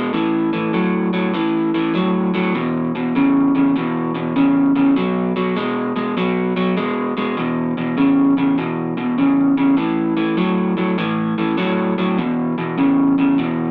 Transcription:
Already playing: B2 G#3
0.13 A2 E3
0.53 A2 E3
0.73 A2 F#3
1.13 A2 F#3
1.34 A2 E3
1.74 A2 E3
1.94 A2 F#3
2.34 A2 F#3
2.54 E2 B2
2.95 E2 B2
3.15 E2 C#3
3.55 E2 C#3
3.76 E2 B2
4.15 E2 B2
4.36 E2 C#3
4.76 E2 C#3
4.96 B2 F#3
5.36 B2 F#3
5.56 B2 G#3
5.96 B2 G#3
6.17 B2 F#3
6.56 B2 F#3
6.77 B2 G#3
7.17 B2 G#3
7.37 E2 B2
7.77 E2 B2
7.97 E2 C#3
8.37 E2 C#3
8.58 E2 B2
8.97 E2 B2
9.18 E2 C#3
9.57 E2 C#3
9.77 A2 E3
10.17 A2 E3
10.37 A2 F#3
10.77 A2 F#3
10.98 A2 E3
11.38 A2 E3
11.57 A2 F#3
11.98 A2 F#3
12.18 E2 B2
12.58 E2 B2
12.78 E2 C#3
13.18 E2 C#3
13.38 E2 B2

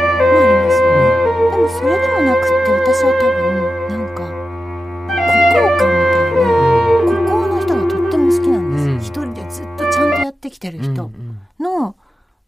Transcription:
Already playing: F2 D5
0.20 C5
0.66 C5
1.25 A#4
1.71 C5
3.28 F2
5.09 G5
5.17 F5
5.57 D5
5.80 C5
6.34 A#4
7.01 F4
7.09 G4
7.18 F4
7.24 G4
7.33 F4
7.41 G4
7.50 F4
7.57 G4
7.65 F4
7.72 G4
7.81 F4
7.88 G4
7.97 F4
8.04 G4
8.11 F4
9.37 F2
9.80 D5
10.12 F5

